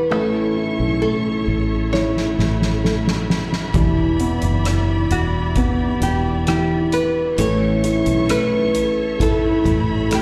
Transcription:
Already playing: E1 E3 G3 B3 D4 E4 B4
0.10 A1 A2 E3 A3 C#4 E4 A4 C#5 E5 C#6
0.56 E4
0.80 B1
1.02 A3 A4
1.48 A1
1.92 E3 A3 C#4 E4 C#5 B5, snare
2.17 snare
2.37 A1 A3 C#4 E4, snare
2.62 snare
2.84 A3, snare
3.07 snare
3.30 snare
3.53 snare
3.72 E1 E2 B2 E3 G3 D4 E4 D5, kick, closed hi-hat
4.20 B3, closed hi-hat
4.42 F#1, closed hi-hat
4.65 E3, cross-stick, closed hi-hat
5.11 E1 F#4, closed hi-hat
5.55 E3 G3 B3 D4 E4, kick, closed hi-hat
6.01 E1 E3 G3 D4 E4 G4, closed hi-hat
6.47 E3 G4, cross-stick, closed hi-hat
6.92 B4, closed hi-hat
7.37 A1 A2 E3 A3 C#4 A4 C#5 E5 C#6, closed hi-hat
7.41 E4
7.84 E4, closed hi-hat
8.06 B1, closed hi-hat
8.29 A3 B4, cross-stick, closed hi-hat
8.75 A1, closed hi-hat
9.19 E3 A3 C#4 E4 A4 B5, kick, closed hi-hat
9.64 A1 A3 C#4 E4, kick, closed hi-hat
10.11 A3 G4, cross-stick, closed hi-hat

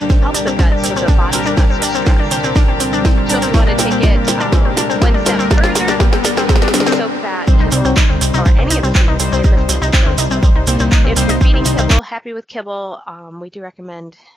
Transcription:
Already playing: C2 A#2 D3 G3 D4 G4 A#4, riser
0.10 C4, kick, snare, shekere
0.23 C4
0.34 D4, open hi-hat, shekere
0.47 C4, shekere
0.59 C4, kick, snare, shekere
0.72 D4
0.84 C4, open hi-hat, shekere
0.96 C4, shekere
1.08 D4, kick, snare, shekere
1.21 C4
1.33 G3 C4 D4 A#4, open hi-hat, shekere
1.46 D4, shekere
1.57 G3 C4 D4 A#4, kick, snare, shekere
1.70 C4
1.82 D4, open hi-hat, shekere
1.94 C4, shekere
2.06 C4, kick, snare, shekere
2.19 D4
2.31 C4, open hi-hat, shekere
2.44 C4, shekere
2.55 D4, kick, snare, shekere
2.68 C4
2.80 G3 C4 D4 A#4, open hi-hat, shekere
2.93 D4, shekere
3.05 C4, kick, snare, shekere
3.18 C4
3.29 G3 D4 A#4, open hi-hat, shekere
3.42 C4, open hi-hat, shekere
3.54 G3 A#3 C4 D4 A#4, kick, snare, shekere
3.67 D4
3.79 C4, snare, open hi-hat, shekere
3.91 C4, shekere
4.03 D4, kick, snare, shekere
4.16 C4
4.28 C4, snare, open hi-hat, shekere
4.40 D4, shekere
4.52 C4, kick, snare, shekere
4.65 C4
4.77 D4, snare, open hi-hat, shekere
4.90 C4, shekere
5.01 C4, kick, snare, shekere
5.14 D4
5.26 G3 C4 D4 A#4, snare, open hi-hat, shekere
5.39 C4, shekere
5.51 G3 D4 A#4, kick, snare, shekere
5.63 C4, snare
5.75 C4, snare, open hi-hat, shekere
5.88 D4, snare, shekere
6.00 C4, kick, snare, shekere
6.13 C4, snare
6.24 D4, snare, open hi-hat, shekere
6.37 C4, snare, shekere
6.49 C4, kick, snare, shekere
6.56 snare
6.62 D4, snare
6.68 snare
6.74 G3 C4 D4 A#4, snare, open hi-hat, shekere
6.80 snare
6.86 C4, snare, shekere
6.92 snare
7.47 G3 C4 D#4 C5, kick, shekere
7.60 C2 D#4
7.72 C2 C4, open hi-hat, shekere
7.85 C2 C4, shekere
7.96 D#4, kick, clap, shekere
8.09 D2 C4
8.21 C2 C4, open hi-hat, shekere
8.34 C2 D#4, shekere
8.46 C4, kick, shekere
8.59 C2 C4
8.70 C2 D#4, open hi-hat, shekere
8.83 C2 C4, shekere
8.95 C4, kick, clap, shekere
9.08 C2 D#4
9.20 C2 G3 C4 D#4 C5, open hi-hat, shekere
9.32 C2 C4, shekere
9.44 G3 D#4 C5, kick, shekere
9.57 C2 C4
9.69 C2 C4, open hi-hat, shekere
9.82 C2 D#4, shekere
9.93 C4, kick, clap, shekere
10.06 D2 C4
10.18 C2 D#4, open hi-hat, shekere
10.31 C2 C4, shekere
10.43 C4, kick, shekere
10.55 C2 D#4
10.67 C2 G3 A#3 C4 D#4 C5, open hi-hat, shekere
10.79 C2 C4, shekere
10.92 D#4, kick, clap, shekere
11.04 C2 C4
11.16 C2 G3 C4 D#4 C5, open hi-hat, shekere
11.29 C2 D#4, open hi-hat, shekere
11.41 G3 C4 D#4 C5, kick, shekere
11.54 C2 C4
11.65 C2 D#4, open hi-hat, shekere
11.78 C2 C4, shekere
11.90 C4, kick, clap, shekere

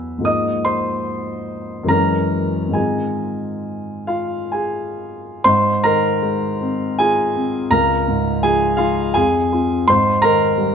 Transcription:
Already playing: E2 F#3 G#3 B3 E4 F#5 G#5 B5 E6
0.18 G#2 F3 G#3
0.23 A#3 D#4 D#5 D#6
0.65 C5 C6
1.83 F#2 E3 G#3
1.88 C#4 F#4 A#4 A#5
2.69 G#2 D#3 G#3
2.73 C4 F4 G#4 G#5
4.07 F4 F5
4.52 G#4 G#5
5.44 G#2 C5 C6
5.84 D#3 A#4 A#5
6.22 G#3
6.61 C4
6.99 F4 G#4 G#5
7.36 C4
7.71 C#2 A#4 A#5
8.08 G#2
8.43 F3 G#4 G#5
8.77 G#3 F4 F5
9.14 F2 G#4 G#5
9.52 C4 F4
9.88 G#2 C5 C6
10.22 D#3 A#4 A#5
10.58 G3

